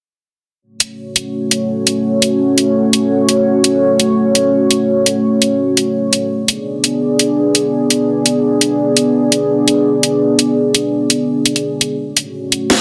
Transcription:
0.62 6.26 A3 medium
0.62 6.26 C#4 medium
0.62 6.26 F#4 medium
0.62 6.26 C#5 medium
0.80 closed hi-hat medium
1.16 closed hi-hat medium
1.51 closed hi-hat medium
1.87 closed hi-hat medium
2.22 closed hi-hat medium
2.58 closed hi-hat medium
2.93 closed hi-hat medium
3.29 closed hi-hat medium
3.64 closed hi-hat medium
4.00 closed hi-hat medium
4.35 closed hi-hat medium
4.71 closed hi-hat medium
5.06 closed hi-hat medium
5.42 closed hi-hat medium
5.77 closed hi-hat medium
6.13 closed hi-hat medium
6.31 11.95 B3 medium
6.31 11.95 D4 medium
6.31 11.95 G#4 medium
6.31 11.95 D5 medium
6.48 closed hi-hat medium
6.84 closed hi-hat medium
7.19 closed hi-hat medium
7.55 closed hi-hat medium
7.90 closed hi-hat medium
8.26 closed hi-hat medium
8.61 closed hi-hat medium
8.97 closed hi-hat medium
9.32 closed hi-hat medium
9.68 closed hi-hat medium
10.03 closed hi-hat medium
10.39 closed hi-hat medium
10.75 closed hi-hat medium
11.10 closed hi-hat medium
11.46 closed hi-hat medium
11.56 closed hi-hat soft
11.81 closed hi-hat medium
11.99 12.81 A3 medium
11.99 12.81 C#4 medium
11.99 12.81 F#4 medium
11.99 12.81 C#5 medium
12.17 closed hi-hat medium
12.52 closed hi-hat medium
12.70 snare loud

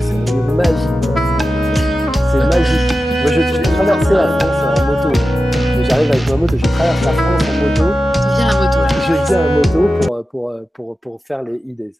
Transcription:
0.00 0.61 A#1 medium
0.00 0.25 D#4 medium
0.00 0.24 G#4 medium
0.11 high conga medium
0.11 shaker soft
0.26 0.47 F#4 medium
0.26 0.47 B4 medium
0.26 low conga soft
0.26 shaker soft
0.48 0.64 D#4 medium
0.48 0.84 G#4 medium
0.48 shaker soft
0.63 1.40 B1 loud
0.63 0.95 C#3 medium
0.63 0.95 A#3 medium
0.63 0.95 B3 medium
0.63 0.96 D#4 medium
0.63 kick loud
0.63 closed hi-hat medium
0.63 shaker medium
0.87 shaker soft
1.01 2.21 C#3 medium
1.01 2.22 A#3 medium
1.01 2.22 B3 medium
1.01 2.23 C#4 medium
1.01 shaker soft
1.16 1.40 E4 loud
1.25 shaker soft
1.39 2.11 C#2 medium
1.39 2.10 D#4 loud
1.39 cross-stick loud
1.39 closed hi-hat medium
1.39 shaker medium
1.63 shaker soft
1.76 kick medium
1.76 closed hi-hat medium
1.76 shaker medium
1.80 high conga medium
1.80 low conga medium
1.80 shaker medium
1.99 shaker soft
2.08 2.17 C4 medium
2.14 2.86 B1 loud
2.14 2.55 C#4 loud
2.14 closed hi-hat medium
2.14 shaker medium
2.36 shaker soft
2.52 3.69 B3 loud
2.52 closed hi-hat soft
2.52 shaker soft
2.74 high conga medium
2.74 shaker soft
2.89 3.61 D#2 medium
2.89 cross-stick loud
2.89 closed hi-hat medium
2.89 high conga soft
2.89 shaker medium
3.11 high conga medium
3.11 shaker soft
3.26 low conga soft
3.26 shaker soft
3.48 shaker soft
3.63 4.36 E2 loud
3.63 3.95 E3 medium
3.63 3.95 G#3 medium
3.63 3.95 C#4 medium
3.63 4.03 D#4 medium
3.63 3.96 F#4 medium
3.63 kick loud
3.63 closed hi-hat medium
3.63 shaker medium
3.86 shaker soft
4.00 5.14 E3 medium
4.00 5.14 G#3 medium
4.00 5.13 C#4 medium
4.00 5.15 D#4 medium
4.00 kick loud
4.00 low conga medium
4.00 shaker soft
4.03 5.12 C#4 loud
4.03 shaker soft
4.23 shaker soft
4.39 5.11 C#2 medium
4.39 cross-stick loud
4.39 closed hi-hat medium
4.39 shaker medium
4.61 shaker soft
4.76 kick medium
4.76 closed hi-hat soft
4.76 low conga medium
4.76 shaker medium
4.79 shaker medium
4.98 shaker soft
5.10 6.34 D#3 medium
5.10 5.20 A#3 medium
5.10 6.35 B3 medium
5.10 6.35 C#4 medium
5.10 kick loud
5.10 shaker medium
5.14 5.85 B1 loud
5.14 6.29 B3 medium
5.14 6.35 A#4 medium
5.14 snare medium
5.14 closed hi-hat medium
5.36 shaker medium
5.52 snare medium
5.52 closed hi-hat soft
5.52 shaker soft
5.74 high conga medium
5.74 shaker soft
5.90 6.61 A#1 medium
5.90 snare medium
5.90 closed hi-hat medium
5.90 high conga soft
5.90 shaker medium
6.11 snare medium
6.11 high conga medium
6.11 shaker soft
6.27 floor tom medium
6.27 low conga medium
6.27 shaker soft
6.49 floor tom medium
6.49 shaker soft
6.62 7.40 B1 loud
6.62 6.94 D#3 medium
6.62 6.94 B3 medium
6.62 6.95 C#4 medium
6.62 6.95 A#4 medium
6.62 kick loud
6.62 closed hi-hat medium
6.62 crash medium
7.01 7.09 C#3 medium
7.01 8.22 B3 medium
7.01 8.22 C#4 medium
7.01 8.22 A#4 medium
7.01 shaker soft
7.07 8.25 D#3 medium
7.18 7.44 E4 loud
7.40 8.11 C#2 medium
7.40 7.81 D#4 loud
7.40 snare loud
7.40 closed hi-hat medium
7.76 kick medium
7.76 closed hi-hat soft
7.76 shaker medium
7.80 9.30 C#4 loud
8.14 8.86 B1 loud
8.14 closed hi-hat medium
8.52 closed hi-hat soft
8.52 shaker soft
8.89 9.61 D#2 medium
8.89 snare loud
8.89 closed hi-hat medium
9.26 9.65 B3 medium
9.26 shaker soft
9.63 10.09 E2 loud
9.63 9.94 E3 medium
9.63 9.95 G#3 medium
9.63 10.09 G#3 medium
9.63 9.95 C#4 medium
9.63 9.95 F#4 medium
9.63 kick loud
9.63 closed hi-hat medium
9.99 10.09 E3 medium
9.99 10.09 G#3 medium
9.99 10.09 C#4 medium
9.99 10.09 G4 medium
9.99 shaker soft

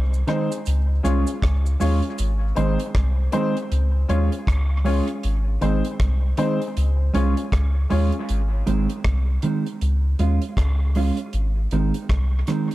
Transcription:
0.00 0.24 C2 loud
0.14 cabasa medium
0.27 0.48 D#3 medium
0.27 0.48 G#3 medium
0.27 0.48 C4 medium
0.27 0.48 D#4 medium
0.27 0.48 G#4 medium
0.27 0.48 C5 loud
0.27 cross-stick medium
0.27 closed hi-hat medium
0.52 closed hi-hat medium
0.52 cabasa medium
0.66 1.00 C#2 loud
0.66 closed hi-hat medium
0.66 cabasa medium
1.03 1.25 C2 medium
1.03 1.24 G#3 medium
1.03 1.24 C#4 medium
1.03 1.24 F4 medium
1.03 1.25 F4 medium
1.03 1.24 G#4 medium
1.03 1.24 C#5 medium
1.03 closed hi-hat medium
1.03 cabasa soft
1.27 1.33 G#4 soft
1.27 1.33 C#5 soft
1.27 closed hi-hat soft
1.27 cabasa medium
1.42 1.76 C#2 loud
1.42 kick loud
1.42 cross-stick loud
1.42 closed hi-hat medium
1.66 cabasa soft
1.80 2.01 D#2 medium
1.80 2.00 G#3 medium
1.80 2.00 C#4 medium
1.80 2.01 C#4 medium
1.80 2.00 F4 medium
1.80 2.01 F4 loud
1.80 2.01 G#4 medium
1.80 2.01 C#5 loud
1.80 open hi-hat medium
1.80 cabasa medium
2.02 closed hi-hat soft
2.18 2.53 G#1 loud
2.18 closed hi-hat medium
2.18 cabasa medium
2.55 2.77 G#1 loud
2.55 2.77 D#3 medium
2.55 2.77 G#3 medium
2.55 2.76 C4 medium
2.55 2.77 C4 medium
2.55 2.76 D#4 medium
2.55 2.77 G#4 medium
2.55 2.77 C5 medium
2.55 closed hi-hat medium
2.80 closed hi-hat medium
2.95 3.29 C2 loud
2.95 kick loud
2.95 cross-stick loud
2.95 closed hi-hat medium
3.32 3.53 D#3 medium
3.32 3.53 G#3 medium
3.32 3.53 C4 loud
3.32 3.54 C4 medium
3.32 3.53 D#4 medium
3.32 3.53 G#4 medium
3.32 3.53 C5 loud
3.32 closed hi-hat medium
3.57 closed hi-hat soft
3.72 4.05 C#2 medium
3.72 closed hi-hat medium
4.08 4.30 D#2 loud
4.08 4.29 G#3 medium
4.08 4.29 C#4 medium
4.08 4.30 C#4 medium
4.08 4.29 F4 medium
4.08 4.30 F4 medium
4.08 4.29 G#4 medium
4.08 4.29 C#5 loud
4.08 closed hi-hat medium
4.32 4.38 G#4 soft
4.32 4.38 C#5 soft
4.32 closed hi-hat medium
4.47 5.01 C#2 medium
4.47 kick loud
4.47 cross-stick loud
4.47 closed hi-hat medium
4.85 5.05 G#3 medium
4.85 5.05 C#4 medium
4.85 5.05 F4 medium
4.85 5.06 F4 medium
4.85 5.06 G#4 medium
4.85 5.06 C#5 medium
4.85 open hi-hat medium
5.07 closed hi-hat medium
5.23 5.58 G#1 loud
5.23 closed hi-hat medium
5.61 5.82 G#1 loud
5.61 5.82 D#3 medium
5.61 5.82 G#3 medium
5.61 5.81 C4 medium
5.61 5.82 C4 medium
5.61 5.82 D#4 medium
5.61 5.82 G#4 medium
5.61 5.82 C5 medium
5.61 closed hi-hat medium
5.85 closed hi-hat medium
6.00 6.34 C2 medium
6.00 kick loud
6.00 cross-stick loud
6.00 closed hi-hat medium
6.37 6.58 D#3 medium
6.37 6.58 G#3 medium
6.37 6.58 C4 medium
6.37 6.58 D#4 medium
6.37 6.58 G#4 medium
6.37 6.58 C5 loud
6.37 closed hi-hat medium
6.62 closed hi-hat soft
6.77 7.10 C#2 loud
6.77 closed hi-hat medium
7.14 7.35 C2 medium
7.14 7.34 G#3 medium
7.14 7.34 C#4 medium
7.14 7.34 F4 medium
7.14 7.34 G#4 medium
7.14 7.35 C#5 loud
7.14 closed hi-hat medium
7.37 7.43 G#4 soft
7.37 7.43 C#5 soft
7.37 closed hi-hat medium
7.52 7.86 C#2 medium
7.52 kick loud
7.52 cross-stick loud
7.52 closed hi-hat medium
7.90 8.12 D#2 medium
7.90 8.10 G#3 medium
7.90 8.10 C#4 medium
7.90 8.11 C#4 medium
7.90 8.10 F4 medium
7.90 8.11 F4 medium
7.90 8.10 G#4 medium
7.90 8.11 C#5 loud
7.90 open hi-hat medium
8.12 closed hi-hat soft
8.29 8.63 G#1 loud
8.29 closed hi-hat medium
8.66 8.87 G#1 loud
8.66 8.86 D#3 medium
8.66 8.87 G#3 medium
8.66 8.87 C4 loud
8.66 closed hi-hat medium
8.90 closed hi-hat medium
9.05 9.39 C2 medium
9.05 kick loud
9.05 cross-stick loud
9.05 closed hi-hat medium
9.42 9.63 D#3 medium
9.42 9.63 G#3 medium
9.42 9.64 C4 medium
9.42 closed hi-hat medium
9.66 closed hi-hat soft
9.81 10.15 C#2 medium
9.81 closed hi-hat medium
10.19 10.39 D#2 loud
10.19 10.39 G#3 medium
10.19 10.39 C#4 medium
10.19 10.40 F4 medium
10.19 closed hi-hat medium
10.42 closed hi-hat medium
10.57 11.11 C#2 medium
10.57 kick loud
10.57 cross-stick loud
10.57 closed hi-hat medium
10.95 11.15 G#3 medium
10.95 11.16 C#4 loud
10.95 11.16 F4 loud
10.95 open hi-hat medium
11.17 closed hi-hat medium
11.33 11.67 G#1 loud
11.33 closed hi-hat medium
11.71 11.92 G#1 loud
11.71 11.92 D#3 medium
11.71 11.92 G#3 loud
11.71 11.92 C4 medium
11.71 closed hi-hat medium
11.94 closed hi-hat medium
12.09 12.43 C2 loud
12.09 kick loud
12.09 cross-stick loud
12.09 closed hi-hat medium
12.47 12.68 D#3 medium
12.47 12.68 G#3 medium
12.47 12.68 C4 medium
12.47 cross-stick medium
12.47 closed hi-hat medium
12.71 closed hi-hat soft

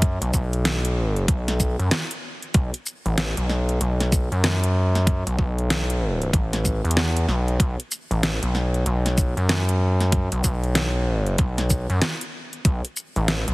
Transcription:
0.00 0.18 F#2 loud
0.00 kick loud
0.00 closed hi-hat medium
0.22 0.32 B1 loud
0.22 closed hi-hat medium
0.34 1.26 B1 loud
0.34 kick medium
0.34 shaker medium
0.53 closed hi-hat soft
0.65 snare loud
0.65 closed hi-hat medium
0.85 closed hi-hat medium
1.16 closed hi-hat soft
1.28 1.76 B1 medium
1.28 kick loud
1.28 closed hi-hat medium
1.48 snare soft
1.48 closed hi-hat medium
1.60 kick medium
1.60 shaker medium
1.79 1.89 F#2 loud
1.79 closed hi-hat soft
1.91 snare loud
1.91 closed hi-hat medium
2.11 closed hi-hat medium
2.43 closed hi-hat soft
2.54 2.71 B1 loud
2.54 kick loud
2.54 closed hi-hat medium
2.74 closed hi-hat medium
2.86 shaker medium
3.06 3.34 A1 loud
3.06 closed hi-hat soft
3.18 snare loud
3.18 closed hi-hat medium
3.37 3.79 B1 loud
3.37 closed hi-hat medium
3.49 snare soft
3.69 closed hi-hat soft
3.81 4.29 B1 loud
3.81 closed hi-hat medium
4.00 snare soft
4.00 closed hi-hat medium
4.12 kick loud
4.12 shaker medium
4.32 5.24 F#2 loud
4.32 closed hi-hat soft
4.44 snare loud
4.44 closed hi-hat medium
4.64 closed hi-hat medium
4.95 snare soft
4.95 closed hi-hat soft
5.07 kick loud
5.07 closed hi-hat medium
5.27 5.37 B1 loud
5.27 closed hi-hat medium
5.39 6.31 B1 loud
5.39 kick medium
5.58 closed hi-hat soft
5.70 snare loud
5.70 closed hi-hat medium
5.90 closed hi-hat medium
6.22 closed hi-hat soft
6.33 6.82 A1 loud
6.33 kick loud
6.33 closed hi-hat medium
6.53 snare soft
6.53 closed hi-hat medium
6.65 kick medium
6.65 shaker medium
6.84 7.26 E2 loud
6.84 closed hi-hat soft
6.91 closed hi-hat medium
6.97 snare loud
7.17 closed hi-hat medium
7.28 7.58 B1 loud
7.28 snare soft
7.48 closed hi-hat soft
7.60 7.76 B1 loud
7.60 kick loud
7.60 closed hi-hat medium
7.80 closed hi-hat medium
7.92 shaker medium
8.11 8.39 A1 loud
8.11 closed hi-hat soft
8.23 snare loud
8.23 closed hi-hat medium
8.43 8.84 B1 loud
8.43 closed hi-hat medium
8.55 snare soft
8.74 closed hi-hat soft
8.86 9.34 B1 loud
8.86 closed hi-hat medium
9.06 snare soft
9.06 closed hi-hat medium
9.18 kick loud
9.18 shaker medium
9.37 10.29 F#2 loud
9.37 closed hi-hat soft
9.49 snare loud
9.49 closed hi-hat medium
9.69 closed hi-hat medium
10.00 snare soft
10.00 closed hi-hat soft
10.12 kick loud
10.12 closed hi-hat medium
10.32 10.42 B1 loud
10.32 closed hi-hat medium
10.44 11.37 B1 loud
10.44 kick medium
10.44 shaker medium
10.64 closed hi-hat soft
10.75 snare loud
10.75 closed hi-hat medium
11.27 closed hi-hat soft
11.38 11.87 B1 loud
11.38 kick loud
11.38 closed hi-hat medium
11.58 snare soft
11.58 closed hi-hat medium
11.70 kick medium
11.70 shaker medium
11.90 12.00 F#2 loud
11.90 closed hi-hat soft
12.02 snare loud
12.02 closed hi-hat medium
12.21 closed hi-hat medium
12.53 closed hi-hat soft
12.65 12.82 B1 loud
12.65 kick loud
12.65 closed hi-hat medium
12.85 closed hi-hat medium
12.97 shaker medium
13.16 13.45 A1 loud
13.16 closed hi-hat soft
13.28 snare loud
13.28 closed hi-hat medium
13.48 13.54 B1 loud
13.48 closed hi-hat medium

